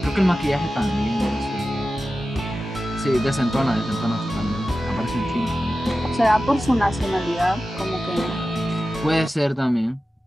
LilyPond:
<<
  \new Staff \with { instrumentName = "Lead electric guitar" } { \time 6/8 \key a \lydian \tempo 4. = 52 gis'2~ gis'8 r8 | a'8 e''8 dis''4. cis''8 | b'2~ b'8 r8 | a'8 e''8 dis''4. cis''8 | }
  \new Staff \with { instrumentName = "Transistor combo organ" } { \time 6/8 \key a \lydian << { <gis e' gis'>2. | <a fis' a'>2. | <gis b gis' b'>2. | <a cis' fis' a'>2. | } \\ { <cis' dis'>2.~ | <cis' dis'>2. | r2. | r2. | } >> }
  \new Staff \with { instrumentName = "Distorted electric guitar" } { \clef bass \time 6/8 \key a \lydian <cis gis cis'>2. | <a, e a>2. | <e, b, e>2. | <a, e a>2. | }
  \new Staff \with { instrumentName = "Fingered electric bass" } { \clef bass \time 6/8 \key a \lydian cis,8 gis,,8 cis,8 cis,8 gis,8 gis,,8 | a,,8 a,,8 a,,8 a,,8 a,8 fis,,8 | e,,8 b,,8 e,,8 e,,8 b,,8 cis,8 | a,,8 a,,8 a,,8 a,,8 a,8 a,,8 | }
  \new DrumStaff \with { instrumentName = "Drums" } \drummode { \time 6/8 <hh bd>8 hh8 hh8 <hh sn>8 hh8 hh8 | <hh bd>8 hh8 hh8 <hh sn>8 hh8 hh8 | <hh bd>8 hh8 hh8 <hh sn>8 hh8 hh8 | <hh bd>8 hh8 hh8 <hh sn>8 hh8 hh8 | }
>>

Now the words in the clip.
Creo que el maquillaje también, no sé. Sí, desentona, desentona totalmente. Aparece un chino también. o será por su nacionalidad, como que... Puede ser también.